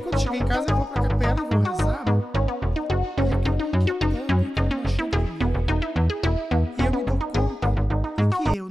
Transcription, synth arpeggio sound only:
0.12 0.23 C#4 medium
0.26 0.48 B3 medium
0.54 0.65 D#4 medium
0.68 0.90 G#4 medium
0.96 1.18 B3 medium
1.23 1.34 D#4 medium
1.37 1.59 D#4 medium
1.65 1.76 F#4 medium
1.79 2.01 D#4 medium
2.07 2.29 B3 medium
2.35 2.46 C#4 medium
2.48 2.70 B3 medium
2.76 2.87 D#4 medium
2.90 3.12 F#4 loud
3.18 3.40 C#4 medium
3.46 3.57 D#4 medium
3.60 3.81 D#4 medium
3.87 3.98 F#4 medium
4.01 4.23 D#4 medium
4.29 4.51 C#4 medium
4.57 4.68 D#4 medium
4.71 4.93 C#4 medium
4.99 5.09 E4 medium
5.12 5.34 G#4 loud
5.40 5.62 B3 medium
5.68 5.79 D#4 medium
5.82 6.04 E4 medium
6.10 6.21 G#4 medium
6.23 6.45 E4 medium
6.51 6.73 B3 medium
6.79 6.90 C#4 medium
6.93 7.15 B3 medium
7.21 7.32 D#4 medium
7.34 7.56 G#4 medium
7.62 7.84 B3 medium
7.90 8.01 D#4 medium
8.04 8.26 D#4 medium
8.32 8.43 F#4 medium
8.46 8.54 D#4 medium

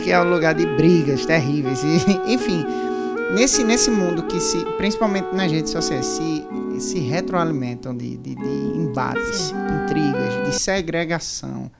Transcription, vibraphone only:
0.00 0.15 A#3 medium
0.00 0.15 B3 medium
0.00 0.16 D#4 medium
0.00 0.17 G#4 medium
0.50 1.55 A#3 medium
0.50 1.56 B3 medium
0.50 1.57 D#4 medium
0.54 1.57 F#4 medium
2.37 3.15 A#3 medium
2.37 3.15 B3 medium
2.37 3.16 D#4 medium
2.37 2.48 G4 medium
2.47 3.20 G#4 medium
3.50 4.56 A3 medium
3.50 4.56 C#4 medium
3.50 4.57 D#4 medium
3.54 4.58 F#4 medium
5.37 6.15 A3 medium
5.37 6.15 C#4 medium
5.37 6.16 D#4 medium
5.37 6.17 A4 medium
6.50 7.56 G#3 medium
6.50 7.56 B3 medium
6.50 7.57 C#4 medium
6.50 7.58 F#4 loud
8.37 9.15 G#3 medium
8.37 9.15 B3 medium
8.37 9.16 C#4 medium
8.37 9.17 G#4 loud
9.50 10.56 G3 medium
9.50 10.56 B3 medium
9.50 10.57 C#4 medium
9.55 10.58 F#5 medium

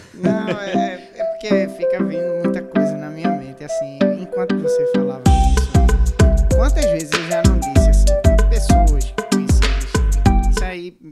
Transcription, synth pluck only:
0.25 0.70 G3 medium
0.25 0.70 C4 medium
0.25 0.70 E4 medium
0.25 0.71 G4 medium
0.74 0.86 G3 medium
0.74 0.86 C4 medium
0.74 0.86 E4 medium
0.74 0.86 G4 medium
1.50 1.65 G3 medium
1.50 1.65 C4 medium
1.50 1.65 E4 medium
1.50 1.66 G4 loud
1.99 2.11 G3 medium
1.99 2.11 C4 medium
1.99 2.11 E4 medium
1.99 2.11 G4 medium
2.44 2.59 G3 medium
2.44 2.59 C4 medium
2.44 2.59 E4 medium
2.44 2.59 G4 medium
2.75 3.20 G3 medium
2.75 3.20 B3 medium
2.75 3.20 D4 medium
2.75 3.21 G4 loud
3.24 3.36 G3 medium
3.24 3.36 B3 medium
3.24 3.36 D4 medium
3.24 3.36 G4 medium
4.01 4.15 G3 medium
4.01 4.15 B3 medium
4.01 4.15 D4 medium
4.01 4.16 G4 loud
4.49 4.61 G3 medium
4.49 4.61 B3 medium
4.49 4.61 D4 medium
4.49 4.61 G4 medium
4.94 5.09 G3 medium
4.94 5.09 B3 medium
4.94 5.09 D4 medium
4.94 5.09 G4 medium
5.26 5.70 G3 medium
5.26 5.70 C4 medium
5.26 5.71 E4 medium
5.26 5.71 G4 loud
5.74 5.86 G3 medium
5.74 5.86 C4 medium
5.74 5.86 E4 medium
5.74 5.86 G4 medium
6.19 6.34 G3 medium
6.19 6.34 C4 medium
6.19 6.34 E4 medium
6.19 6.34 G4 medium
7.44 7.59 G3 medium
7.44 7.59 C4 medium
7.44 7.59 E4 medium
7.44 7.59 G4 medium
7.75 8.20 G3 loud
7.75 8.20 B3 medium
7.75 8.20 D4 medium
7.75 8.21 G4 loud
8.24 8.36 G3 medium
8.24 8.36 B3 medium
8.24 8.36 D4 medium
8.24 8.36 G4 medium
8.69 8.84 G3 medium
8.69 8.84 B3 medium
8.69 8.84 D4 medium
8.69 8.84 G4 medium
9.32 9.46 G3 medium
9.32 9.47 B3 medium
9.32 9.47 D4 medium
9.32 9.47 G4 medium
10.26 10.70 G3 medium
10.26 10.70 B3 medium
10.26 10.71 E4 medium
10.26 10.71 G4 loud

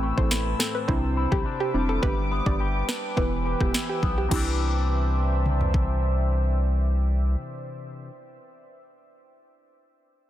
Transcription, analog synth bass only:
0.00 0.12 A1 loud
0.18 0.54 A1 medium
0.89 1.27 C2 loud
1.32 1.44 B1 medium
1.74 1.99 F1 medium
2.03 2.41 G1 loud
2.46 2.83 G1 loud
3.17 3.55 E1 loud
3.61 3.72 E1 medium
4.03 4.28 B1 medium
4.31 7.36 C2 loud

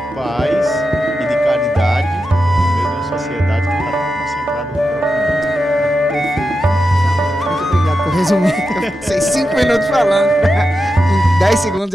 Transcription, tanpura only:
0.00 1.88 D2 medium
0.00 0.18 C#3 medium
0.00 0.76 D3 medium
0.19 2.44 C#3 medium
0.76 1.32 D3 medium
1.32 3.02 D3 medium
1.88 4.14 D2 medium
2.45 4.70 C#3 medium
3.02 3.57 D3 medium
3.57 5.27 D3 medium
4.15 6.38 D2 medium
4.71 6.93 C#3 medium
5.27 5.84 D3 medium
5.84 7.50 D3 medium
6.39 8.61 D2 medium
6.94 9.16 C#3 medium
7.50 8.06 D3 medium
8.06 9.73 D3 medium
8.61 10.84 D2 medium
9.17 11.40 C#3 medium
9.73 10.30 D3 medium
10.30 11.78 D3 medium
10.84 11.78 D2 medium
11.41 11.78 C#3 medium

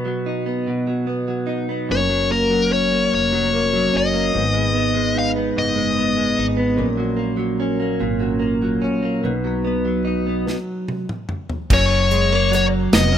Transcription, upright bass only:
1.90 3.09 F#1 medium
3.14 3.91 F1 medium
3.95 4.33 F#1 medium
4.35 5.53 G#1 medium
5.57 6.34 F#1 medium
6.39 6.77 G#1 medium
6.78 7.97 A#1 medium
8.01 8.79 G#1 medium
8.84 9.22 A#1 medium
9.25 10.43 B1 medium
11.70 12.89 F#1 medium
12.93 13.17 F1 medium

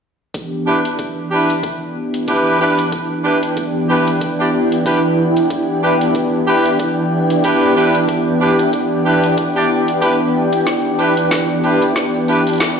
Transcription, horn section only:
0.67 0.80 D4 medium
0.67 0.80 E4 medium
0.67 0.80 G4 medium
0.67 0.80 B4 medium
1.31 1.52 D4 medium
1.31 1.52 E4 medium
1.31 1.52 G4 medium
1.31 1.52 B4 medium
2.28 2.57 D4 medium
2.28 2.57 E4 medium
2.28 2.57 G4 medium
2.28 2.57 B4 loud
2.60 2.81 D4 loud
2.60 2.81 E4 medium
2.60 2.81 G4 medium
2.60 2.81 B4 loud
3.24 3.38 D4 medium
3.24 3.38 E4 medium
3.24 3.38 G4 medium
3.24 3.38 B4 medium
3.89 4.10 D4 medium
3.89 4.10 E4 medium
3.89 4.10 G4 medium
3.89 4.10 B4 medium
4.40 4.50 D4 medium
4.40 4.50 E4 medium
4.40 4.50 G4 medium
4.40 4.50 D5 loud
4.86 5.00 D4 medium
4.86 5.00 E4 medium
4.86 5.00 G4 medium
4.86 5.00 B4 loud
5.83 5.97 D4 medium
5.83 5.97 E4 medium
5.83 5.97 G4 medium
5.83 5.97 B4 medium
6.47 6.68 D4 medium
6.47 6.68 E4 medium
6.47 6.68 G4 medium
6.47 6.68 B4 medium
7.44 7.73 D4 medium
7.44 7.73 E4 medium
7.44 7.73 G4 medium
7.44 7.73 B4 loud
7.77 7.97 D4 loud
7.77 7.98 E4 medium
7.77 7.98 G4 medium
7.77 7.98 B4 loud
8.41 8.55 D4 medium
8.41 8.55 E4 medium
8.41 8.55 G4 medium
8.41 8.55 B4 loud
9.05 9.26 D4 medium
9.05 9.26 E4 medium
9.05 9.26 G4 medium
9.05 9.26 B4 medium
9.56 9.66 D4 medium
9.56 9.66 E4 medium
9.56 9.66 G4 medium
9.56 9.66 D5 loud
10.02 10.16 D4 medium
10.02 10.16 E4 medium
10.02 10.16 G4 medium
10.02 10.16 B4 loud
10.99 11.13 D4 medium
10.99 11.13 E4 medium
10.99 11.13 G4 medium
10.99 11.13 B4 medium
11.64 11.85 D4 medium
11.64 11.85 E4 medium
11.64 11.85 G4 medium
11.64 11.85 B4 medium
12.28 12.42 D4 medium
12.28 12.42 E4 medium
12.28 12.42 G4 medium
12.28 12.42 B4 medium

